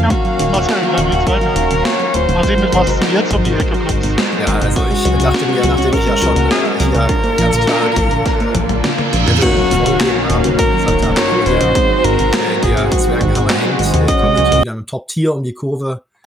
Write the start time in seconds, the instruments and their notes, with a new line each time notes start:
Already playing: supersaw synth A#3 F5
0.10 supersaw synth D#3 C#4 F#4, synth arpeggio sound A#3, alto saxophone F#4, kick, closed hi-hat
0.25 synth arpeggio sound F#3, closed hi-hat
0.39 analog synth bass D#1, synth arpeggio sound D#3, closed hi-hat
0.54 analog synth bass D#1, synth arpeggio sound C#3, closed hi-hat
0.68 synth arpeggio sound A#3, snare, closed hi-hat
0.83 synth arpeggio sound F#3, closed hi-hat
0.97 analog synth bass D#1, synth arpeggio sound D#3, closed hi-hat
1.12 analog synth bass D#1, synth arpeggio sound C#3, closed hi-hat
1.27 synth arpeggio sound A#3, alto saxophone A#4, kick, closed hi-hat
1.41 synth arpeggio sound F#3, closed hi-hat
1.56 analog synth bass D#1, synth arpeggio sound D#3, closed hi-hat
1.70 analog synth bass D#1, synth arpeggio sound C#3, closed hi-hat
1.85 synth arpeggio sound A#3, alto saxophone C#5, snare, closed hi-hat
2.00 synth arpeggio sound F#3, closed hi-hat
2.14 analog synth bass D#1, synth arpeggio sound D#3, alto saxophone C5, closed hi-hat
2.28 analog synth bass D#1, synth arpeggio sound C#3, closed hi-hat
2.43 supersaw synth G#3 D#4 F#4 A#4 C5, synth arpeggio sound G#3, kick, closed hi-hat
2.58 synth arpeggio sound F#3, closed hi-hat
2.72 analog synth bass G#1, synth arpeggio sound D#3, closed hi-hat
2.87 analog synth bass G#1, synth arpeggio sound C3, closed hi-hat
3.02 synth arpeggio sound G#3, snare, closed hi-hat
3.16 synth arpeggio sound F#3, closed hi-hat
3.31 analog synth bass G#1, synth arpeggio sound D#3, kick, closed hi-hat
3.45 analog synth bass G#1, synth arpeggio sound C3, closed hi-hat
3.60 synth arpeggio sound G#3, kick, closed hi-hat
3.74 synth arpeggio sound F#3, closed hi-hat
3.89 analog synth bass G#1, synth arpeggio sound D#3, kick, closed hi-hat
4.03 analog synth bass G#1, synth arpeggio sound C3, closed hi-hat
4.18 synth arpeggio sound G#3, snare, closed hi-hat
4.32 synth arpeggio sound F#3, closed hi-hat
4.47 analog synth bass G#1, synth arpeggio sound D#3, closed hi-hat
4.62 analog synth bass G#1, synth arpeggio sound C3, closed hi-hat
4.76 synth arpeggio sound C#4, supersaw synth C#4 F#4, alto saxophone F#4, kick, closed hi-hat
4.91 synth arpeggio sound G#3, closed hi-hat
5.05 analog synth bass C#2, synth arpeggio sound F#3, closed hi-hat
5.20 analog synth bass C#2, synth arpeggio sound C#3, closed hi-hat
5.34 synth arpeggio sound C#4, snare, closed hi-hat
5.49 synth arpeggio sound G#3, closed hi-hat
5.63 analog synth bass C#2, synth arpeggio sound F#3, closed hi-hat
5.78 analog synth bass C#2, synth arpeggio sound C#3, closed hi-hat
5.93 synth arpeggio sound C#4, alto saxophone A#4, kick, closed hi-hat
6.07 synth arpeggio sound G#3, closed hi-hat
6.22 analog synth bass C#2, synth arpeggio sound F#3, closed hi-hat
6.36 analog synth bass C#2, synth arpeggio sound C#3, closed hi-hat
6.51 synth arpeggio sound C#4, alto saxophone G#4, snare, closed hi-hat
6.65 synth arpeggio sound G#3, closed hi-hat
6.80 analog synth bass C#2, synth arpeggio sound F#3, alto saxophone A#4, closed hi-hat
6.94 analog synth bass C#2, synth arpeggio sound C#3, closed hi-hat
7.09 supersaw synth A#3 D4 F4, synth arpeggio sound D4, kick, closed hi-hat
7.24 synth arpeggio sound A#3, closed hi-hat
7.38 analog synth bass A#1, synth arpeggio sound F3, closed hi-hat
7.53 analog synth bass A#1, synth arpeggio sound D3, closed hi-hat
7.67 synth arpeggio sound D4, snare, closed hi-hat
7.82 synth arpeggio sound A#3, closed hi-hat
7.96 analog synth bass A#1, synth arpeggio sound F3, kick, closed hi-hat
8.11 analog synth bass A#1, synth arpeggio sound D3, closed hi-hat
8.26 synth arpeggio sound D4, kick, snare, closed hi-hat, reverse cymbal
8.40 synth arpeggio sound A#3, closed hi-hat
8.55 analog synth bass A#1, synth arpeggio sound F3, kick, closed hi-hat, high tom
8.69 analog synth bass A#1, synth arpeggio sound D3, closed hi-hat, high tom
8.84 synth arpeggio sound D4, snare, closed hi-hat, mid tom
8.98 synth arpeggio sound A#3, closed hi-hat, mid tom
9.13 analog synth bass A#1, synth arpeggio sound F3, closed hi-hat
9.28 analog synth bass F2, synth arpeggio sound D3, closed hi-hat, mid tom
9.42 supersaw synth D#3 A#3 C#4 F#4 F5, synth arpeggio sound A#3, analog polysynth C#4 D#4 F#4 A#4 C#5, alto saxophone F#4, kick, closed hi-hat, crash, impact
9.57 synth arpeggio sound F#3
9.71 analog synth bass D#1, synth arpeggio sound D#3, closed hi-hat
9.86 analog synth bass D#1, synth arpeggio sound C#3, closed hi-hat
10.00 synth arpeggio sound A#3, snare, clap, closed hi-hat
10.15 synth arpeggio sound F#3
10.29 analog synth bass D#1, synth arpeggio sound D#3, closed hi-hat
10.44 analog synth bass D#1, synth arpeggio sound C#3, closed hi-hat
10.59 synth arpeggio sound A#3, alto saxophone A#4, kick, closed hi-hat
10.73 synth arpeggio sound F#3
10.88 analog synth bass D#1, synth arpeggio sound D#3, kick, closed hi-hat
11.02 analog synth bass D#1, synth arpeggio sound C#3, closed hi-hat
11.17 synth arpeggio sound A#3, alto saxophone C#5, snare, clap, closed hi-hat
11.32 synth arpeggio sound F#3
11.46 analog synth bass D#1, synth arpeggio sound D#3, analog polysynth C#4 D#4 F#4 A#4 D#5, alto saxophone C5, closed hi-hat
11.61 analog synth bass A#1, synth arpeggio sound C#3, closed hi-hat
11.75 synth arpeggio sound G#3, supersaw synth G#3 C4, analog polysynth C4 D#4 F#4 G#4 C5, kick, closed hi-hat
11.90 synth arpeggio sound F#3
12.04 analog synth bass G#1, synth arpeggio sound D#3, alto saxophone A#4, closed hi-hat
12.19 analog synth bass G#1, synth arpeggio sound C3, closed hi-hat
12.33 synth arpeggio sound G#3, snare, clap, closed hi-hat
12.48 synth arpeggio sound F#3
12.63 analog synth bass G#1, synth arpeggio sound D#3, alto saxophone G#4, kick, closed hi-hat
12.77 analog synth bass G#1, synth arpeggio sound C3, closed hi-hat
12.92 synth arpeggio sound G#3, alto saxophone F#4, kick, closed hi-hat
13.06 synth arpeggio sound F#3
13.21 analog synth bass G#1, synth arpeggio sound D#3, kick, closed hi-hat
13.35 analog synth bass G#1, synth arpeggio sound C3, closed hi-hat
13.50 synth arpeggio sound G#3, snare, clap, closed hi-hat
13.65 synth arpeggio sound F#3
13.79 analog synth bass G#1, synth arpeggio sound D#3, analog polysynth C4 D#4 F#4 G#4 D#5, closed hi-hat
13.94 analog synth bass D#2, synth arpeggio sound C3, closed hi-hat
14.08 analog polysynth G#3 C#4 F#4 G#4 C#5, supersaw synth C#4, synth arpeggio sound C#4, alto saxophone D#5, kick, closed hi-hat
14.23 synth arpeggio sound G#3
14.37 analog synth bass C#2, synth arpeggio sound F#3, closed hi-hat
14.52 analog synth bass C#2, synth arpeggio sound C#3, closed hi-hat